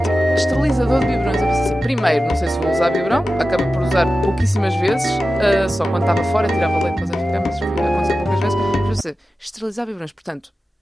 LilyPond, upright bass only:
\new Staff \with { instrumentName = "Upright bass" } { \clef bass \time 4/4 \key f \dorian \tempo 4 = 186 f,4. c,4. bes,,4~ | bes,,4. bes,4. d,4~ | d,4. g,,4. c,4~ | c,4. g,4. c,4~ |
c,4. g,4. f,4~ | f,4. f,4. d,4~ | d,4. g,,4. g,,4 | }